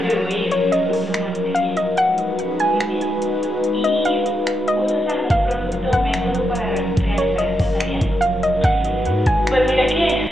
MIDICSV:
0, 0, Header, 1, 6, 480
1, 0, Start_track
1, 0, Key_signature, 6, "major"
1, 0, Tempo, 416667
1, 350, Time_signature, 4, 2, 24, 8
1, 11838, End_track
2, 0, Start_track
2, 0, Title_t, "Synth pluck"
2, 0, Program_c, 0, 84
2, 0, Note_on_c, 0, 78, 78
2, 305, Note_off_c, 0, 78, 0
2, 590, Note_on_c, 0, 73, 76
2, 818, Note_off_c, 0, 73, 0
2, 826, Note_on_c, 0, 75, 70
2, 1279, Note_off_c, 0, 75, 0
2, 1777, Note_on_c, 0, 77, 84
2, 2012, Note_off_c, 0, 77, 0
2, 2035, Note_on_c, 0, 75, 81
2, 2261, Note_off_c, 0, 75, 0
2, 2276, Note_on_c, 0, 78, 105
2, 2951, Note_off_c, 0, 78, 0
2, 2995, Note_on_c, 0, 80, 80
2, 4147, Note_off_c, 0, 80, 0
2, 4424, Note_on_c, 0, 75, 87
2, 4655, Note_off_c, 0, 75, 0
2, 4672, Note_on_c, 0, 77, 85
2, 5348, Note_off_c, 0, 77, 0
2, 5392, Note_on_c, 0, 75, 86
2, 6068, Note_off_c, 0, 75, 0
2, 6116, Note_on_c, 0, 77, 95
2, 6790, Note_off_c, 0, 77, 0
2, 6831, Note_on_c, 0, 78, 80
2, 7985, Note_off_c, 0, 78, 0
2, 8270, Note_on_c, 0, 73, 77
2, 8498, Note_off_c, 0, 73, 0
2, 8505, Note_on_c, 0, 75, 73
2, 8959, Note_off_c, 0, 75, 0
2, 9456, Note_on_c, 0, 77, 81
2, 9691, Note_off_c, 0, 77, 0
2, 9713, Note_on_c, 0, 75, 81
2, 9940, Note_off_c, 0, 75, 0
2, 9955, Note_on_c, 0, 78, 102
2, 10629, Note_off_c, 0, 78, 0
2, 10673, Note_on_c, 0, 80, 81
2, 11826, Note_off_c, 0, 80, 0
2, 11838, End_track
3, 0, Start_track
3, 0, Title_t, "Analog synth pad"
3, 0, Program_c, 1, 89
3, 0, Note_on_c, 1, 53, 77
3, 0, Note_on_c, 1, 54, 81
3, 0, Note_on_c, 1, 61, 76
3, 0, Note_on_c, 1, 70, 90
3, 2232, Note_off_c, 1, 53, 0
3, 2232, Note_off_c, 1, 54, 0
3, 2232, Note_off_c, 1, 61, 0
3, 2232, Note_off_c, 1, 70, 0
3, 2270, Note_on_c, 1, 56, 87
3, 2270, Note_on_c, 1, 66, 77
3, 2271, Note_on_c, 1, 63, 76
3, 2271, Note_on_c, 1, 71, 91
3, 6072, Note_off_c, 1, 56, 0
3, 6072, Note_off_c, 1, 63, 0
3, 6072, Note_off_c, 1, 66, 0
3, 6072, Note_off_c, 1, 71, 0
3, 6110, Note_on_c, 1, 53, 77
3, 6110, Note_on_c, 1, 54, 84
3, 6111, Note_on_c, 1, 61, 74
3, 6111, Note_on_c, 1, 70, 93
3, 9912, Note_off_c, 1, 53, 0
3, 9912, Note_off_c, 1, 54, 0
3, 9912, Note_off_c, 1, 61, 0
3, 9912, Note_off_c, 1, 70, 0
3, 9948, Note_on_c, 1, 66, 76
3, 9948, Note_on_c, 1, 71, 92
3, 9949, Note_on_c, 1, 56, 81
3, 9949, Note_on_c, 1, 63, 73
3, 11838, Note_off_c, 1, 56, 0
3, 11838, Note_off_c, 1, 63, 0
3, 11838, Note_off_c, 1, 66, 0
3, 11838, Note_off_c, 1, 71, 0
3, 11838, End_track
4, 0, Start_track
4, 0, Title_t, "808-style bass"
4, 0, Program_c, 2, 38
4, 6110, Note_on_c, 2, 30, 113
4, 6801, Note_off_c, 2, 30, 0
4, 6831, Note_on_c, 2, 30, 101
4, 7985, Note_off_c, 2, 30, 0
4, 8030, Note_on_c, 2, 30, 115
4, 8721, Note_off_c, 2, 30, 0
4, 8750, Note_on_c, 2, 30, 103
4, 9110, Note_on_c, 2, 32, 101
4, 9128, Note_off_c, 2, 30, 0
4, 9225, Note_off_c, 2, 32, 0
4, 9232, Note_on_c, 2, 30, 109
4, 9923, Note_off_c, 2, 30, 0
4, 9950, Note_on_c, 2, 32, 102
4, 10430, Note_on_c, 2, 44, 101
4, 10448, Note_off_c, 2, 32, 0
4, 10658, Note_off_c, 2, 44, 0
4, 10671, Note_on_c, 2, 32, 106
4, 11838, Note_off_c, 2, 32, 0
4, 11838, End_track
5, 0, Start_track
5, 0, Title_t, "Downlifter"
5, 0, Program_c, 3, 103
5, 0, Note_on_c, 3, 60, 84
5, 2271, Note_off_c, 3, 60, 0
5, 11838, End_track
6, 0, Start_track
6, 0, Title_t, "Drums"
6, 112, Note_on_c, 9, 42, 69
6, 228, Note_off_c, 9, 42, 0
6, 351, Note_on_c, 9, 42, 69
6, 466, Note_off_c, 9, 42, 0
6, 588, Note_on_c, 9, 42, 72
6, 704, Note_off_c, 9, 42, 0
6, 830, Note_on_c, 9, 42, 71
6, 945, Note_off_c, 9, 42, 0
6, 1070, Note_on_c, 9, 46, 58
6, 1185, Note_off_c, 9, 46, 0
6, 1310, Note_on_c, 9, 42, 83
6, 1313, Note_on_c, 9, 26, 118
6, 1425, Note_off_c, 9, 42, 0
6, 1428, Note_off_c, 9, 26, 0
6, 1551, Note_on_c, 9, 42, 65
6, 1666, Note_off_c, 9, 42, 0
6, 1789, Note_on_c, 9, 42, 83
6, 1904, Note_off_c, 9, 42, 0
6, 2031, Note_on_c, 9, 42, 71
6, 2146, Note_off_c, 9, 42, 0
6, 2270, Note_on_c, 9, 42, 71
6, 2385, Note_off_c, 9, 42, 0
6, 2508, Note_on_c, 9, 42, 71
6, 2623, Note_off_c, 9, 42, 0
6, 2749, Note_on_c, 9, 42, 72
6, 2864, Note_off_c, 9, 42, 0
6, 2989, Note_on_c, 9, 42, 77
6, 3104, Note_off_c, 9, 42, 0
6, 3229, Note_on_c, 9, 42, 80
6, 3232, Note_on_c, 9, 26, 119
6, 3344, Note_off_c, 9, 42, 0
6, 3347, Note_off_c, 9, 26, 0
6, 3471, Note_on_c, 9, 42, 63
6, 3586, Note_off_c, 9, 42, 0
6, 3708, Note_on_c, 9, 42, 89
6, 3823, Note_off_c, 9, 42, 0
6, 3951, Note_on_c, 9, 42, 71
6, 4066, Note_off_c, 9, 42, 0
6, 4191, Note_on_c, 9, 42, 68
6, 4306, Note_off_c, 9, 42, 0
6, 4428, Note_on_c, 9, 42, 72
6, 4543, Note_off_c, 9, 42, 0
6, 4668, Note_on_c, 9, 42, 71
6, 4783, Note_off_c, 9, 42, 0
6, 4908, Note_on_c, 9, 42, 75
6, 5023, Note_off_c, 9, 42, 0
6, 5149, Note_on_c, 9, 42, 80
6, 5151, Note_on_c, 9, 26, 120
6, 5264, Note_off_c, 9, 42, 0
6, 5266, Note_off_c, 9, 26, 0
6, 5390, Note_on_c, 9, 42, 64
6, 5505, Note_off_c, 9, 42, 0
6, 5628, Note_on_c, 9, 42, 80
6, 5743, Note_off_c, 9, 42, 0
6, 5871, Note_on_c, 9, 42, 72
6, 5986, Note_off_c, 9, 42, 0
6, 6110, Note_on_c, 9, 36, 114
6, 6110, Note_on_c, 9, 42, 67
6, 6225, Note_off_c, 9, 36, 0
6, 6225, Note_off_c, 9, 42, 0
6, 6347, Note_on_c, 9, 42, 71
6, 6463, Note_off_c, 9, 42, 0
6, 6588, Note_on_c, 9, 42, 72
6, 6703, Note_off_c, 9, 42, 0
6, 6828, Note_on_c, 9, 42, 74
6, 6831, Note_on_c, 9, 36, 87
6, 6944, Note_off_c, 9, 42, 0
6, 6946, Note_off_c, 9, 36, 0
6, 7068, Note_on_c, 9, 42, 86
6, 7071, Note_on_c, 9, 26, 118
6, 7184, Note_off_c, 9, 42, 0
6, 7186, Note_off_c, 9, 26, 0
6, 7310, Note_on_c, 9, 42, 67
6, 7425, Note_off_c, 9, 42, 0
6, 7548, Note_on_c, 9, 42, 89
6, 7663, Note_off_c, 9, 42, 0
6, 7791, Note_on_c, 9, 42, 72
6, 7906, Note_off_c, 9, 42, 0
6, 8029, Note_on_c, 9, 42, 72
6, 8030, Note_on_c, 9, 36, 120
6, 8145, Note_off_c, 9, 36, 0
6, 8145, Note_off_c, 9, 42, 0
6, 8267, Note_on_c, 9, 42, 70
6, 8382, Note_off_c, 9, 42, 0
6, 8508, Note_on_c, 9, 42, 72
6, 8623, Note_off_c, 9, 42, 0
6, 8748, Note_on_c, 9, 46, 56
6, 8751, Note_on_c, 9, 36, 88
6, 8863, Note_off_c, 9, 46, 0
6, 8866, Note_off_c, 9, 36, 0
6, 8989, Note_on_c, 9, 42, 80
6, 8991, Note_on_c, 9, 26, 121
6, 9104, Note_off_c, 9, 42, 0
6, 9106, Note_off_c, 9, 26, 0
6, 9230, Note_on_c, 9, 42, 67
6, 9232, Note_on_c, 9, 36, 99
6, 9345, Note_off_c, 9, 42, 0
6, 9347, Note_off_c, 9, 36, 0
6, 9469, Note_on_c, 9, 42, 86
6, 9584, Note_off_c, 9, 42, 0
6, 9712, Note_on_c, 9, 42, 75
6, 9827, Note_off_c, 9, 42, 0
6, 9950, Note_on_c, 9, 36, 112
6, 9950, Note_on_c, 9, 42, 72
6, 10065, Note_off_c, 9, 36, 0
6, 10065, Note_off_c, 9, 42, 0
6, 10187, Note_on_c, 9, 42, 71
6, 10303, Note_off_c, 9, 42, 0
6, 10428, Note_on_c, 9, 42, 72
6, 10543, Note_off_c, 9, 42, 0
6, 10668, Note_on_c, 9, 42, 78
6, 10671, Note_on_c, 9, 36, 86
6, 10783, Note_off_c, 9, 42, 0
6, 10786, Note_off_c, 9, 36, 0
6, 10908, Note_on_c, 9, 42, 80
6, 10910, Note_on_c, 9, 26, 121
6, 11023, Note_off_c, 9, 42, 0
6, 11026, Note_off_c, 9, 26, 0
6, 11150, Note_on_c, 9, 42, 63
6, 11265, Note_off_c, 9, 42, 0
6, 11387, Note_on_c, 9, 42, 85
6, 11502, Note_off_c, 9, 42, 0
6, 11630, Note_on_c, 9, 42, 74
6, 11745, Note_off_c, 9, 42, 0
6, 11838, End_track
0, 0, End_of_file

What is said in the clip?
distribuir. Lo más de bien. Muy bien. ¿Y usas algún producto o método para realizar esta tarea? Pues mira que